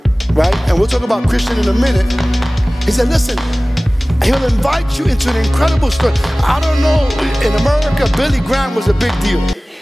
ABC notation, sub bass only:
X:1
M:4/4
L:1/16
Q:"Swing 16ths" 1/4=126
K:Bdor
V:1 name="Sub bass" clef=bass
B,,,8 z2 F,,,2 B,,,4- | B,,,8 A,,,6- A,,, z | C,,3 G,,,6 z C,,6- | C,,8- C,,3 G,,,3 G,,,2 |
F,,,8 z2 F,,2 F,,,4 |]